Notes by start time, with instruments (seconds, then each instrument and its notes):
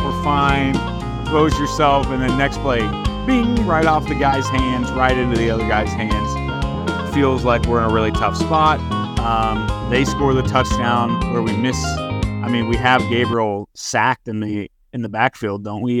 Already playing: clean electric guitar F3 G#3 G#4 C5
0.00 fingered electric bass F1, clean electric guitar D#4
0.11 clean electric guitar F4
0.23 clean electric guitar F4, ride
0.37 fingered electric bass F2, clean electric guitar A#4
0.48 clean electric guitar G#3 G#4, kick, ride
0.63 fingered electric bass A#1
0.74 clean electric guitar F4 A#4, snare, ride
0.87 clean electric guitar C5
1.00 fingered electric bass A#1, clean electric guitar C3 G#4, ride
1.25 fingered electric bass D#2, clean electric guitar A#4, ride
1.39 clean electric guitar C5
1.51 fingered electric bass G#1, clean electric guitar G#2 G#3 C4 C5, kick, ride
1.55 clean electric guitar G4 A#4
1.77 clean electric guitar A#4, ride
1.90 fingered electric bass G#1, clean electric guitar G#4
2.02 clean electric guitar G#3 G4, kick, ride
2.06 clean electric guitar A#4
2.16 fingered electric bass G#1
2.28 clean electric guitar F4 G4, snare, ride
2.41 clean electric guitar G#4
2.54 fingered electric bass G#1, clean electric guitar D#3 F4 A#4, ride
2.80 fingered electric bass C2, clean electric guitar G4, ride
2.93 clean electric guitar G#4
3.04 fingered electric bass G#1, clean electric guitar G#2 G4 C5, kick, ride
3.29 clean electric guitar G4, ride
3.43 fingered electric bass G#2, clean electric guitar A#4
3.56 clean electric guitar G#3 G#4 A#4, kick, ride
3.69 fingered electric bass C2
3.81 clean electric guitar G4 A#4, snare, ride
3.94 clean electric guitar C5
4.06 fingered electric bass C2, clean electric guitar D#3 G#4, ride
4.21 clean electric guitar A#4
4.32 fingered electric bass G#2, clean electric guitar A#4, ride
4.45 clean electric guitar C5
4.58 fingered electric bass C#2, clean electric guitar C#3 G#3 C4 F4 C5, kick, crash
4.83 clean electric guitar A#4, ride
4.96 fingered electric bass C#2, clean electric guitar G#4
5.09 clean electric guitar G#3 G4 C5, kick, ride
5.22 fingered electric bass C#2
5.34 clean electric guitar D#4 F4, snare, ride
5.47 clean electric guitar F4 G#4
5.58 fingered electric bass C#2, clean electric guitar G#2 F4 G#4, ride
5.73 clean electric guitar A#4
5.85 fingered electric bass F2, clean electric guitar G4, ride
5.98 clean electric guitar G#4
6.09 fingered electric bass C#2, clean electric guitar C#3 D#4 C5, kick, ride
6.24 clean electric guitar F4
6.36 clean electric guitar F4, ride
6.48 fingered electric bass C#3, clean electric guitar A#4
6.61 clean electric guitar G#3 G#4 C5, kick, ride
6.74 fingered electric bass F2
6.87 clean electric guitar F4 A#4, snare, ride
6.99 clean electric guitar C5
7.12 fingered electric bass F2, clean electric guitar G#2 G#4 A#4, ride
7.37 fingered electric bass C#2, clean electric guitar A#4, ride
7.50 clean electric guitar C5
7.63 fingered electric bass E2, clean electric guitar E3 E4 B4, kick, ride
7.89 clean electric guitar A#4, ride
8.01 fingered electric bass E2, clean electric guitar G#4
8.14 clean electric guitar G#3 F#4 G#4, kick, ride
8.27 fingered electric bass E2
8.40 clean electric guitar E4, snare, ride
8.54 clean electric guitar G#4
8.65 fingered electric bass E2, clean electric guitar B2 E4 G#4, ride
8.79 clean electric guitar B4
8.90 fingered electric bass G#2, clean electric guitar F#4, ride
9.04 clean electric guitar G#4
9.17 fingered electric bass G#1, clean electric guitar G#2 G4 C5, kick, ride
9.42 clean electric guitar G4, ride
9.56 fingered electric bass G#2, clean electric guitar A#4
9.68 clean electric guitar G#3 G#4 C5, kick, ride
9.82 fingered electric bass C2
9.94 clean electric guitar G4 A#4, snare
10.07 clean electric guitar C5, snare
10.19 fingered electric bass C2, clean electric guitar D#3 G#4 C5
10.32 mid tom
10.45 fingered electric bass G#2, clean electric guitar A#4, mid tom
10.58 clean electric guitar C5, floor tom
10.71 clean electric guitar G#2 G#3 C4 G4 C5, fingered electric bass G#2, kick, closed hi-hat
10.84 clean electric guitar D#5
10.96 clean electric guitar C5, closed hi-hat
11.09 fingered electric bass F3, clean electric guitar C5
11.21 clean electric guitar G#3 G4, kick, closed hi-hat
11.35 clean electric guitar G#4
11.46 fingered electric bass G2, clean electric guitar C4 A#4, snare, closed hi-hat
11.71 fingered electric bass D#2, clean electric guitar D#3 G4 C5, closed hi-hat
11.84 clean electric guitar F5
11.97 clean electric guitar C4 D#5, closed hi-hat
12.10 fingered electric bass G#2, clean electric guitar A#4
12.22 clean electric guitar G#2 C5, fingered electric bass G#2, kick, closed hi-hat
12.47 clean electric guitar G#4 C5, closed hi-hat
12.61 fingered electric bass G#2, clean electric guitar A#4
12.73 clean electric guitar G4, kick, closed hi-hat
12.98 fingered electric bass G2, clean electric guitar C4 C5, snare, closed hi-hat
13.12 clean electric guitar G#4
13.24 clean electric guitar D#3 G4 C5, closed hi-hat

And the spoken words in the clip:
We're fine. Compose yourself. And then next play, bing, right off the guy's hands, right into the other guy's hands. Feels like we're in a really tough spot. Um, they score the touchdown where we miss. I mean, we have Gabriel sacked in the in the backfield, don't we?